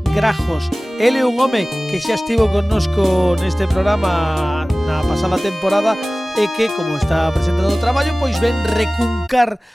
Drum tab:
HH |xxxxxxx|xxxxxxx|xxxxxxx|xxxxxxx|
SD |--o---o|--o----|--o----|--o----|
BD |oo-----|oo--o--|oo-----|oo-----|